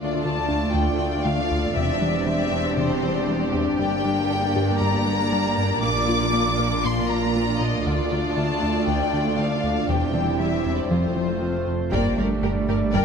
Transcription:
Already playing: cello section D2, double bass section D2, synth arpeggio sound A3, viola section A3 D4, french horn section A3 F4, analog synth pad A3 D4 F4 D5, violin section F4 D5
0.00 analog synth bass D3
0.23 analog synth bass D3, synth arpeggio sound A3, violin section A5
0.49 analog synth bass D2, synth arpeggio sound D4
0.74 analog synth bass D2, synth arpeggio sound D3, violin section G5
0.99 analog synth bass D3, synth arpeggio sound A3
1.25 analog synth bass D3, synth arpeggio sound A3, violin section F5
1.51 analog synth bass D2
1.76 double bass section E1, cello section E2, analog synth bass E2, synth arpeggio sound C3, viola section C4, analog synth pad C4 D4 G4, french horn section C4 D4, violin section G4 E5
2.01 analog synth bass E3, synth arpeggio sound G3
2.27 analog synth bass E3, synth arpeggio sound G3, violin section E5
2.52 analog synth bass E2, synth arpeggio sound C4
2.77 analog synth bass E2, synth arpeggio sound C3, violin section C5
3.03 analog synth bass E3, synth arpeggio sound G3
3.28 analog synth bass E3, synth arpeggio sound G3
3.54 analog synth bass E2
3.79 double bass section G1, cello section G2, analog synth bass G2, synth arpeggio sound G3, analog synth pad A#3, viola section A#3 D4, french horn section A#3, violin section D5 G5
4.05 analog synth bass G3, synth arpeggio sound D4
4.30 analog synth bass G3, synth arpeggio sound D4
4.56 analog synth bass G2, synth arpeggio sound G4
4.81 analog synth bass G2, synth arpeggio sound G3, violin section A#5
5.06 analog synth bass G3, synth arpeggio sound D4
5.32 analog synth bass G3, synth arpeggio sound D4
5.58 analog synth bass G2
5.82 double bass section A#1, analog synth bass A#2, cello section A#2, synth arpeggio sound A#3, violin section F4 D6, analog synth pad F4 D5, french horn section F4
6.08 analog synth bass A#3, synth arpeggio sound F4
6.33 analog synth bass A#3, synth arpeggio sound F4
6.59 analog synth bass A#2, synth arpeggio sound A#4
6.84 analog synth bass A#2, synth arpeggio sound A#3, violin section C6
7.10 analog synth bass A#3, synth arpeggio sound F4, violin section A#5
7.36 analog synth bass A#3, synth arpeggio sound F4
7.61 analog synth bass A#2, violin section D#5
7.85 double bass section D2, analog synth bass D2, cello section D2, synth arpeggio sound D3, analog synth pad A3 D4, viola section A3 D4, french horn section A3, violin section D5
8.12 analog synth bass D3, synth arpeggio sound A3
8.37 analog synth bass D3, synth arpeggio sound A3, violin section A5
8.63 analog synth bass D2, synth arpeggio sound D4
8.87 analog synth bass D2, synth arpeggio sound D3, violin section G5
9.13 analog synth bass D3, synth arpeggio sound A3
9.38 analog synth bass D3, synth arpeggio sound A3, violin section F5
9.64 analog synth bass D2
9.89 double bass section E1, analog synth bass E2, cello section E2, synth arpeggio sound C3, viola section G3, analog synth pad G3 C4 E4, french horn section C4 D4, violin section G4 C5 G5
10.14 analog synth bass E3, synth arpeggio sound G3
10.40 analog synth bass E3, synth arpeggio sound G3, violin section E5
10.66 analog synth bass E2, synth arpeggio sound C4
10.79 violin section D5
10.91 double bass section F1, cello section F2, analog synth bass F2, synth arpeggio sound F3, viola section A3 C4, analog synth pad A3 F4 C5, french horn section A3 C4, violin section F4 C5
11.16 analog synth bass F3, synth arpeggio sound C4
11.42 analog synth bass F3, synth arpeggio sound C4
11.67 analog synth bass F2
11.92 double bass section G1, sub bass G1, analog synth bass G2, analog synth pad A#2 G3 D4 D5, synth arpeggio sound G3, cello section A#3, french horn section G4 D5, viola section A#4, violin section D5 G5, taiko
12.18 double bass section G1, analog synth bass G3, cello section A3, synth arpeggio sound D4, violin section A#4 D5, viola section A#4
12.43 double bass section G1, analog synth bass G2, synth arpeggio sound G4, violin section G4 A#4, viola section A#4
12.68 double bass section G1, analog synth bass G2, synth arpeggio sound G4, violin section A#4 D5, viola section A#4
12.93 double bass section G1, analog synth bass G2, synth arpeggio sound G3, cello section A#3, viola section A#4, violin section D5 G5, taiko

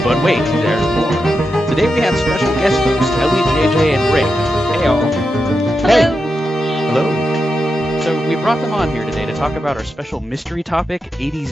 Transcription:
Already playing: violin D5
0.08 cello D#3, viola A#3, violin F4
0.23 cello D#3, viola F3
0.36 cello D#3, viola G#3, violin D#4
0.51 cello D#3, viola A#3
0.66 cello D#3, viola F3, violin F4
0.80 cello D#3, viola G#3
0.95 cello D#3, viola A#3
1.09 cello D#3, viola F3
1.24 cello D#3, viola G3, violin G4 D#5
1.39 cello D#3, viola D#3
1.53 viola D#3, cello D#3, violin G#4
1.68 cello D#3, viola G3
1.83 cello D#3, viola D#3, violin A#4
1.97 cello D#3, viola D#3
2.11 cello D#3, viola G3
2.26 cello D#3, viola D#3
2.41 cello C3, viola G3, violin G#4
2.55 cello C3, viola C3, violin G4
2.70 cello C3, viola D#3
2.85 cello C3, viola G3
3.00 viola C3, cello C3, violin F4
3.15 cello C3, viola D#3
3.30 cello C3, viola G3
3.45 cello C3, viola C3
3.61 cello G#2, viola G#3, violin D#4
3.76 cello G#2, viola D#3, violin F4
3.91 cello G#2, viola F3, violin G4
4.06 cello G#2, viola G#3
4.22 cello G#2, viola D#3, violin F4
4.37 cello G#2, viola F3
4.53 cello G#2, viola G#3
4.69 cello G#2, viola D#3
4.84 cello A#2, viola G#3, violin D4 D5
5.01 cello A#2, viola D3
5.16 cello A#2, viola F3, violin C4
5.33 cello A#2, viola G#3
5.49 cello A#2, viola D3, violin D4
5.66 cello A#2, viola F3
5.83 cello A#2, viola G#3
5.99 cello A#2, viola D3
6.16 cello D#3, viola A#3, violin G4 D#5

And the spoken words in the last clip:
But wait, there's more. Today we have special guest hosts Ellie, JJ, and Rick. Hey all. Hello. Hello. So we brought them on here today to talk about our special mystery topic, 80s